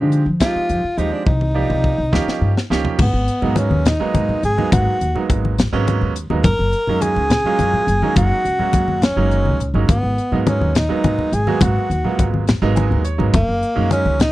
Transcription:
Already playing: D3 F3 G#3 C4 D#4 G4
0.12 closed hi-hat
0.26 F3
0.40 F3 G#3 C4 D#4 F4 G4, kick, snare, closed hi-hat
0.55 muted upright bass stroke
0.69 F2, closed hi-hat
0.84 muted upright bass stroke
0.97 D#2 F3 G#3 C4 D#4 G4, closed hi-hat
1.12 D4
1.26 C2 D#4, kick
1.41 high tom
1.54 F3 A#3 D#4 G4 D5
1.70 C2, mid tom
1.84 kick
1.98 C2
2.12 D#2 F3 A#3 C#4 D#4 G4, kick, snare
2.27 muted upright bass stroke, snare
2.41 G2
2.57 snare
2.70 C#2 F3 A#3 C#4 D#4 G4, snare
2.85 floor tom
2.99 G#1 B3, kick, crash, muted conga, low conga
3.13 G#1
3.28 closed hi-hat
3.42 G#2 F#3 G#3 A#3 B3 D#4, low conga
3.56 C#4, closed hi-hat, muted conga
3.71 D#2, high conga
3.85 D#4, snare, closed hi-hat, low conga
4.00 F#3 G#3 A#3 B3 D#4, muted upright bass stroke
4.14 G#2, closed hi-hat, muted conga, low conga
4.29 muted upright bass stroke, low conga
4.43 G#1 G#4, closed hi-hat
4.57 F#3 G#3 A#3 B3 D#4, high conga, low conga
4.72 G#1 F#4, kick, closed hi-hat, muted conga, low conga
5.01 D#2, closed hi-hat
5.15 F#3 G#3 A#3 B3 D#4, muted upright bass stroke, low conga
5.30 G#1, kick, closed hi-hat, muted conga
5.45 high conga
5.58 snare, closed hi-hat, low conga
5.73 G#1 F#3 G#3 A#3 B3 C#4
5.87 closed hi-hat, muted conga, low conga
6.01 D#2, low conga
6.16 closed hi-hat
6.30 D#2 F#3 G#3 A#3 B3 D#4, high conga, low conga
6.44 F#1 A#4, kick, closed hi-hat, muted conga, low conga
6.59 F#1
6.73 closed hi-hat
6.87 F#2 F#3 G#3 A#3 C#4 D#4, low conga
7.01 G#4, closed hi-hat, muted conga
7.16 C#2, high conga
7.30 snare, closed hi-hat, low conga
7.44 F#3 G#3 A#3 C#4 F4, muted upright bass stroke
7.59 F#2, closed hi-hat, muted conga, low conga
7.73 muted upright bass stroke, low conga
7.87 F#1, closed hi-hat, low conga
8.02 F#3 G#3 A#3 C#4 D#4, high conga, low conga
8.16 F#1 F#4, kick, closed hi-hat, muted conga, low conga
8.45 C#2, closed hi-hat
8.59 F#3 G#3 A#3 C#4 F#4, muted upright bass stroke, low conga
8.73 F#1, kick, closed hi-hat, muted conga, low conga
8.88 high conga
9.02 C#4, snare, closed hi-hat, low conga
9.16 F#1 F#3 G#3 A#3 C#4 D#4
9.31 closed hi-hat, high conga
9.45 C#2, high conga
9.60 closed hi-hat, low conga
9.74 G1 F#3 G#3 A#3 C#4 D#4, low conga
9.89 G#1 B3, kick, closed hi-hat, muted conga, low conga
10.03 G#1
10.18 closed hi-hat
10.32 G#2 F#3 G#3 A#3 B3 D#4, low conga
10.47 C#4, closed hi-hat, muted conga
10.61 D#2, high conga
10.75 D#4, snare, closed hi-hat, low conga
10.89 F#3 G#3 A#3 B3 D#4, muted upright bass stroke
11.04 G#2, closed hi-hat, muted conga, low conga
11.19 muted upright bass stroke, low conga
11.32 G#1 G#4, closed hi-hat
11.47 F#3 G#3 A#3 B3 F#4, high conga, low conga
11.61 G#1 F#4, kick, closed hi-hat, muted conga, low conga
11.90 D#2, closed hi-hat
12.04 F#3 G#3 A#3 B3 F4, muted upright bass stroke, low conga
12.19 G#1, kick, closed hi-hat, muted conga
12.34 high conga
12.48 snare, closed hi-hat, low conga
12.62 G#1 F#3 G#3 A#3 B3 D#4
12.76 G#5, closed hi-hat, muted conga, low conga
12.91 D#2, low conga
13.04 C#5, closed hi-hat, low conga
13.18 G#1 F#3 G#3 A#3 B3 D#4, high conga, low conga
13.34 F#1 A#3, kick, closed hi-hat, muted conga, low conga
13.48 F#1
13.63 closed hi-hat
13.75 F#2 F#3 G#3 A#3 C#4 D#4, low conga
13.91 C#4, closed hi-hat, muted conga
14.05 C#2, high conga
14.19 D#4, snare, closed hi-hat, low conga

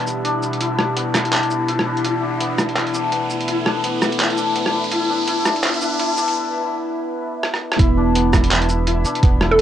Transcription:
Already playing: B3 D4 E4 G4 E5, riser
0.07 E4, shaker
0.25 D4, closed hi-hat
0.43 E4, shaker
0.53 closed hi-hat
0.61 E4, closed hi-hat
0.79 D4, cross-stick
0.97 B3, closed hi-hat
1.15 E4, cross-stick, clap, shaker
1.25 closed hi-hat
1.32 D4, clap, closed hi-hat
1.43 closed hi-hat
1.50 E4, shaker
1.68 E4, closed hi-hat
1.79 cross-stick
1.86 D4
1.97 closed hi-hat
2.04 E4, closed hi-hat
2.22 D4
2.40 B3, closed hi-hat
2.57 E4 A4, cross-stick, shaker
2.69 closed hi-hat
2.76 E4, clap, closed hi-hat
2.87 closed hi-hat
2.94 D4, shaker
3.12 B3, closed hi-hat
3.30 E4, shaker
3.41 closed hi-hat
3.48 E4, closed hi-hat
3.66 D4, cross-stick
3.84 B3, closed hi-hat
4.02 E4, cross-stick, shaker
4.12 closed hi-hat
4.20 E4, clap, closed hi-hat
4.30 closed hi-hat
4.38 D4, shaker
4.56 B3, closed hi-hat
4.66 cross-stick
4.74 E4
4.84 closed hi-hat
4.92 E4, closed hi-hat
5.10 D4
5.21 B4
5.28 E4, closed hi-hat
5.46 D4, cross-stick, shaker
5.56 closed hi-hat
5.64 E4, clap, closed hi-hat
5.74 closed hi-hat
5.82 D4, shaker
5.99 E4, closed hi-hat
6.17 D4, shaker
6.28 closed hi-hat
7.43 cross-stick
7.54 cross-stick
7.72 cross-stick
7.79 E1 B3 E4, kick, closed hi-hat
7.97 D4
8.15 B3, closed hi-hat
8.33 E4, kick, cross-stick, shaker
8.44 closed hi-hat
8.51 E5, clap, closed hi-hat
8.62 closed hi-hat
8.67 E4 G4, shaker
8.87 E4, closed hi-hat
9.05 D4, shaker
9.15 closed hi-hat
9.23 E1 B3, kick, closed hi-hat
9.41 E4, cross-stick
9.51 A4

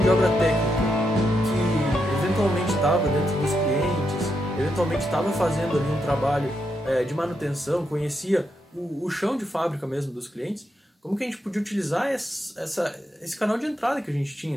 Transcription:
Already playing: A2 D3 E3 A3 D4 A4 E5 A5
0.01 A1 A3 D4 E4 A4, kick, open hi-hat
0.38 A1 A2 D3 A3 D4 E4 E5, open hi-hat
0.77 E3 A3 D4 E4, kick, open hi-hat
1.15 A1 A2 D3 E3 A3 D4 E4 A4, snare, open hi-hat
1.53 A1 A3 D4 E4, open hi-hat
1.57 E3
1.90 G1 G2 D3 G3 B3 D4 G4 F#5 B5, kick, open hi-hat
1.95 G3 G4 C#5
2.29 G1 D3 G3 B3 D4 G4, open hi-hat
2.33 G3
2.67 G1 G2 D3 G3 B3 D4 B4, snare, open hi-hat
2.71 G3 G4
3.06 G1 G3 B3 D4 G4 A4, kick, open hi-hat
3.42 G1 G2 D3 G3 B3 G4, open hi-hat
3.46 D4 G4
3.81 G1 D3 G3 D4 G4 B4, kick, open hi-hat
3.85 G3 B3
4.18 G1 G2 D3 G3 B3 D4 G4, snare, open hi-hat
4.57 G1 D3 G3 B3 D4 G4, open hi-hat
4.94 A1 A2 D3 E3 A3 D4 E4 A4 D5 E5 A5, kick, open hi-hat
4.99 A3
5.32 A1 E3 A3 D4 E4, open hi-hat
5.70 A1 A2 D3 E3 A3 D4 E4 C#5, snare, open hi-hat
6.09 A1 A3 D4 E4 A4 B4, kick, open hi-hat
6.46 A1 A2 D3 A3 D4 E4 A4, open hi-hat
6.84 A3 D4 E4 D5, kick, open hi-hat
6.89 E3
7.22 A1 A2 D3 E3 A3 D4 E4 A4, snare, open hi-hat
7.27 A3
7.60 F#1 E3 A3 D4 E4, open hi-hat
7.98 E1 E2 B2 E3 G3 B3 G4 E5, kick, open hi-hat
8.03 E4
8.36 E1 B2 E3 G3 B3 E4, open hi-hat
8.41 E3
8.73 E1 E2 B2 E3 G3 D4, snare, open hi-hat
8.78 B3 E4 D5
9.12 E1 E3 G3 B3 E4 G4, kick, open hi-hat
9.50 E1 E2 B2 E3 G3 B3 D4 E4, open hi-hat
9.88 E1 B2 E3 G3 B3 E4, kick, open hi-hat
10.25 E1 E2 B2 E3 G3 B3 E4 G4, snare, open hi-hat
10.29 E3
10.64 E1 B2 E3 G3 B3 E4, open hi-hat

